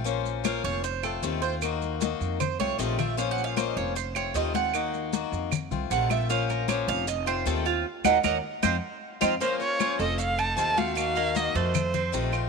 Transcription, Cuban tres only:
X:1
M:4/4
L:1/8
Q:1/4=154
K:Fphr
V:1 name="Cuban tres"
z2 B d c =A2 c | z4 c d e =e | (3f g f e d c d e g- | g4 z2 g =e |
f B d f e c =A F | z [Beg] [Beg] z [cef] z2 [cef] | [K:Bbm] B,2 D =A2 E2 G- | G B,2 =A,2 C E2 |]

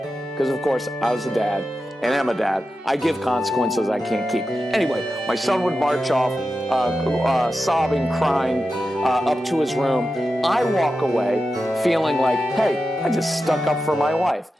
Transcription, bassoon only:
X:1
M:3/4
L:1/8
Q:1/4=63
K:G
V:1 name="Bassoon" clef=bass
D,4- D, z | G,, B,, A,, B,, A,, B,, | C, G,, E,, C,, E,, F,, | G,, B,, D, B,, C, B,, |
A,, B,, ^C, E, D, A,, |]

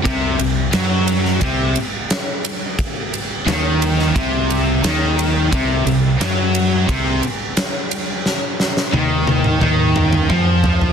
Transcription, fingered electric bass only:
X:1
M:4/4
L:1/8
Q:1/4=88
K:Cm
V:1 name="Fingered electric bass" clef=bass
C,, C,, ^F,,2 C,, z3 | z2 E,,2 C,,2 E,,2 | C,, C,, ^F,,2 C,, z3 | z2 E,,2 E,,2 F,,2 |]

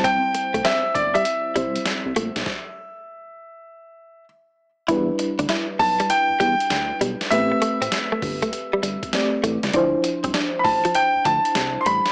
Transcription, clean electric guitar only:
X:1
M:4/4
L:1/16
Q:"Swing 16ths" 1/4=99
K:C
V:1 name="Clean electric guitar"
C z2 A, C z2 G, z2 G, z3 A, z | z16 | E z2 D E z2 G, z2 G, z3 G, z | z2 A, C z A, z A, z G, G, z3 A, G, |
D z2 C D z2 F, z2 F, z3 G, z |]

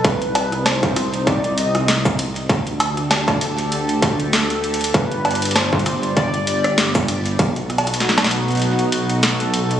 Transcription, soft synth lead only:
X:1
M:4/4
L:1/8
Q:"Swing 16ths" 1/4=98
K:Cm
V:1 name="Soft synth lead"
=B2 c2 d e2 z | z6 =A2 | =B2 c2 d d2 z | z6 =A2 |]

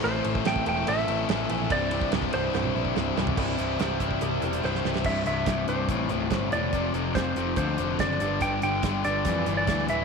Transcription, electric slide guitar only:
X:1
M:4/4
L:1/16
Q:1/4=143
K:C
V:1 name="Electric slide guitar"
c4 g2 g2 e8 | d4 z2 c4 z6 | z12 c4 | e2 e4 c8 d2- |
d2 z2 c4 c4 d4 | g2 g4 d4- d d3 e2 |]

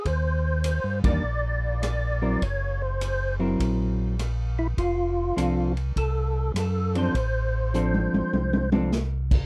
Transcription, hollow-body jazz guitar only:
X:1
M:4/4
L:1/8
Q:"Swing" 1/4=101
K:F
V:1 name="Hollow-body jazz guitar"
z3 [_E,G,B,D] z3 [_G,C=EB] | z3 [_G,C_FB]3 z2 | z2 [F,CDA] z4 [F,CDA] | z2 [F,CDA]3 [F,CDA] z2 |]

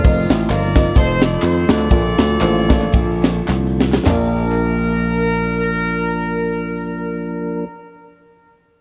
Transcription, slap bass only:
X:1
M:4/4
L:1/8
Q:"Swing" 1/4=100
K:Bb
V:1 name="Slap bass" clef=bass
F,,, A,,, G,,,2 F,,,2 F,, D,, | B,,, D,, A,,,2 B,,,2 C,,2 | B,,,8- | B,,,8 |]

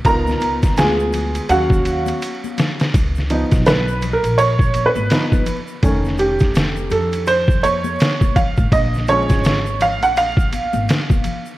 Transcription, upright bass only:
X:1
M:4/4
L:1/16
Q:"Swing 16ths" 1/4=83
K:C#mix
V:1 name="Upright bass" clef=bass
C,,2 C,, z =D,,4 ^D,,4 z4 | C,,3 B,,,4 A,,,4 G,,, z4 | =F,,,6 =F,,6 z3 =A,,, | A,,,3 G,,,4 A,,,4 G,,, z4 |]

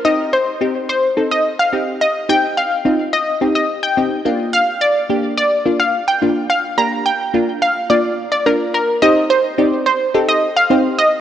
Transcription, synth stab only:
X:1
M:4/4
L:1/8
Q:1/4=107
K:Cdor
V:1 name="Synth stab"
[CEG] z [CEG] z [CEA] z [CEG] z | [CEG] z [CEF] z [CEG] z [CEG] [B,DF]- | [B,DF] z [B,DG] z [B,DF] z [B,DF] z | [B,DG] z [B,DF] z [B,DF] z [B,DF] z |
[CEGc] z [CEGd] z [CEGA] z [CEGc] z |]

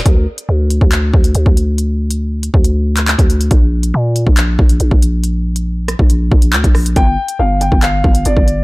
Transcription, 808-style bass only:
X:1
M:4/4
L:1/16
Q:1/4=139
K:Gdor
V:1 name="808-style bass" clef=bass
D,,2 z2 D,,3 D,,3 D,,2 D,, D,,3- | D,,6- D,, D,,6 D,,3 | B,,,4 B,,3 B,,,3 B,,,2 B,,, B,,,3- | B,,,6- B,,, B,,,3 B,,,2 D,, B,,,3 |
G,,,2 z2 G,,,3 G,,,3 G,,,2 G,,, G,,,3 |]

